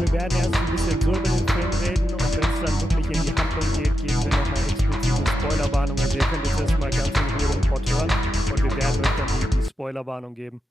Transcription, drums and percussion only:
0.07 kick, closed hi-hat
0.20 closed hi-hat
0.30 open hi-hat
0.43 closed hi-hat
0.54 kick, clap, closed hi-hat
0.67 closed hi-hat
0.78 open hi-hat
0.91 closed hi-hat
1.01 kick, closed hi-hat
1.14 clap, closed hi-hat
1.25 open hi-hat
1.38 closed hi-hat
1.49 kick, clap, closed hi-hat
1.62 closed hi-hat
1.72 open hi-hat
1.85 closed hi-hat
1.96 kick, closed hi-hat
2.09 closed hi-hat
2.19 clap, open hi-hat
2.33 closed hi-hat
2.43 kick, clap, closed hi-hat
2.56 closed hi-hat
2.67 open hi-hat
2.80 closed hi-hat
2.90 kick, closed hi-hat
3.03 closed hi-hat
3.14 open hi-hat
3.27 closed hi-hat
3.38 kick, clap, closed hi-hat
3.51 closed hi-hat
3.61 open hi-hat
3.74 closed hi-hat
3.85 kick, closed hi-hat
3.98 closed hi-hat
4.08 open hi-hat
4.22 closed hi-hat
4.32 kick, clap, closed hi-hat
4.45 closed hi-hat
4.56 open hi-hat
4.69 closed hi-hat
4.79 kick, closed hi-hat
4.92 clap, closed hi-hat
5.03 open hi-hat
5.16 closed hi-hat
5.27 kick, clap, closed hi-hat
5.40 closed hi-hat
5.50 open hi-hat
5.63 closed hi-hat
5.74 kick, closed hi-hat
5.87 closed hi-hat
5.97 open hi-hat
6.11 closed hi-hat
6.21 kick, clap, closed hi-hat
6.34 closed hi-hat
6.45 open hi-hat
6.58 closed hi-hat
6.68 kick, closed hi-hat
6.81 closed hi-hat
6.92 open hi-hat
7.05 closed hi-hat
7.16 kick, clap, closed hi-hat
7.29 closed hi-hat
7.39 open hi-hat
7.52 closed hi-hat
7.63 kick, closed hi-hat
7.76 closed hi-hat
7.86 open hi-hat
8.00 closed hi-hat
8.10 kick, clap, closed hi-hat
8.23 closed hi-hat
8.34 open hi-hat
8.47 closed hi-hat
8.57 kick, closed hi-hat
8.70 clap, closed hi-hat
8.81 open hi-hat
8.94 closed hi-hat
9.05 kick, clap, closed hi-hat
9.18 closed hi-hat
9.28 open hi-hat
9.41 closed hi-hat
9.52 kick, closed hi-hat
9.65 closed hi-hat

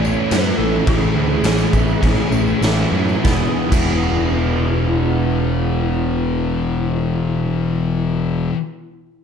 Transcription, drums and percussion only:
0.05 tambourine
0.31 snare, tambourine, crash
0.87 kick, crash
1.02 tambourine
1.44 snare, tambourine, crash
1.58 tambourine
1.73 kick, tambourine
1.88 tambourine
2.03 kick, tambourine, crash
2.17 tambourine
2.32 tambourine
2.47 tambourine
2.62 snare, tambourine, crash
3.09 tambourine
3.24 kick, snare, tambourine
3.72 kick, crash, tambourine

